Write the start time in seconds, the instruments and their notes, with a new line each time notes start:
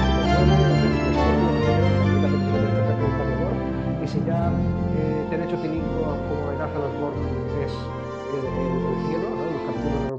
Already playing: double bass section C2, cello section C2, bassoon E4
0.03 viola section E3 E4, clarinet G4, flute section G5, violin section G5 G6
0.14 viola section G3 G4
0.24 double bass section D2, cello section D2, french horn section A3 D4, viola section A3 F4, trumpet section F4, bassoon F4, clarinet F4, violin section F5 F6, flute section F5
0.37 viola section D4 A4
0.48 viola section A3 F4, clarinet G4, violin section G5 G6, flute section G5
0.60 viola section D4 A4
0.69 double bass section D2, cello section D2, viola section A3 F4, bassoon D4, clarinet F4, violin section F5 F6, flute section F5
0.82 viola section D4 A4
0.92 viola section A3 F4, clarinet E4, violin section E5 E6, flute section E5
1.05 viola section D4 A4
1.14 double bass section D2, cello section D2, clarinet A3, french horn section C4 D4, viola section D4 F#4, trumpet section F#4, violin section A4 A5, flute section A4
1.28 viola section C4 A4
1.36 clarinet A#3, viola section D4 F#4, violin section A#4 A#5, flute section A#4
1.50 viola section C4 A4
1.59 double bass section G1, cello section G2, french horn section A#3 D4, viola section D4 F4, trumpet section F4
1.81 clarinet C4, flute section C5, violin section C5 C6
2.04 clarinet D4, viola section D4 F4, bassoon F4, violin section D5 D6, flute section D5
2.27 clarinet F4, violin section F5 F6, flute section F5
2.50 double bass section A1, cello section A2, french horn section A3 C4, clarinet C4, viola section C4 F4, trumpet section F4, violin section C5 C6, flute section C5
2.74 clarinet C4, violin section C5 C6, flute section C5
2.86 clarinet A3, violin section A4 A5, flute section A4
2.98 double bass section C2, timpani C3, cello section C3, french horn section G3 C4, clarinet A3, viola section C4 E4, trumpet section E4, bassoon E4, flute section A4, violin section A4 A5
3.07 timpani C3
3.15 timpani C3
3.23 timpani C3
3.38 timpani C3
3.47 timpani C3, clarinet G3, viola section C4 E4, violin section G4 G5, flute section G4
3.54 timpani C3
3.63 timpani C3
3.71 timpani C3
3.78 timpani C3
3.86 timpani C3
3.93 timpani C3
4.01 timpani C3
4.09 timpani C3
4.17 timpani C3
4.26 timpani C3
4.33 timpani C3
4.41 double bass section F1, timpani F2, cello section F2, bassoon F3, viola section A3 C4, french horn section A3 C4, violin section F4 F5, clarinet F4, cor anglais F5, flute section A5
4.54 viola section C4
4.65 viola section F4
4.76 violin section G4, viola section A4
4.87 viola section F4, violin section A4
4.98 viola section C4
5.10 viola section A3
5.21 viola section C4, violin section A#4
5.32 viola section F4, violin section C5
5.42 viola section A4
5.53 viola section F4, violin section A4
5.65 viola section C4
5.76 double bass section F1, timpani F2, cello section F2, viola section A#3 D4, french horn section A#3 D4, clarinet D4, violin section A#4, flute section A#5
5.88 viola section D4
6.00 viola section F4
6.11 violin section A4, viola section A#4
6.22 viola section F4, violin section G4
6.34 viola section D4
6.45 viola section A#3
6.56 viola section D4, violin section F4
6.66 violin section E4, viola section F4
6.78 viola section A#4
6.89 violin section D4, viola section F4
7.01 viola section D4
7.11 double bass section E1, cello section E2, bassoon G3, french horn section C4, viola section C4, clarinet G4, violin section G4 G5, cor anglais A#4, flute section C6
7.23 viola section E4
7.34 viola section G4
7.45 violin section A4, viola section A#4
7.56 viola section G4, violin section A#4
7.67 viola section E4
7.79 viola section C4
7.90 viola section E4, violin section C5
8.01 viola section G4, violin section D5
8.12 viola section A#4
8.22 viola section G4
8.34 viola section E4
8.44 double bass section F1, cello section F2, viola section A3, french horn section A3, bassoon A3, clarinet F4, violin section C5 A5, cor anglais A5
8.56 viola section C4
8.67 viola section F4
8.78 viola section A4, violin section A#4
8.89 viola section F4, violin section A4
9.00 viola section C4
9.11 viola section A3
9.22 viola section C4, violin section G4
9.32 viola section F4, violin section F4
9.43 viola section A4
9.54 violin section E4, viola section F4
9.64 viola section C4
9.74 double bass section A#1, cello section A#2, french horn section G3 A#3, bassoon A#3, viola section A#3, clarinet D4, violin section D5 G5, cor anglais G5, flute section A#5
9.86 viola section D4
9.97 viola section G4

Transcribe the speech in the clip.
7 de 9, el capítulo Scorpion, etcétera, o sea, directamente se mete en el espacio Borg. Y si ya eh, te han hecho Tilín como amenaza a los Borg es el, cielo, ¿no? los capítulos de los